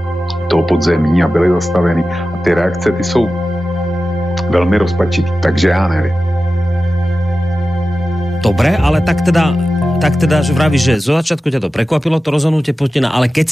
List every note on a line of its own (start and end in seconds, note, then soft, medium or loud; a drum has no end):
0.00 10.96 F2 medium
0.00 10.96 F3 medium
0.00 1.47 D#4 soft
0.00 10.96 F4 medium
0.00 10.96 C5 medium
0.00 10.96 G5 medium
8.78 taiko medium
9.82 10.96 C3 medium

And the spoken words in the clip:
toho podzemí a byly zastaveny. A ty reakce, ty jsou velmi rozpačitý, takže já nevím. Dobre, ale tak teda tak teda, že vravíš, že zo začiatku ťa to prekvapilo, to rozhodnutie Putina, ale keď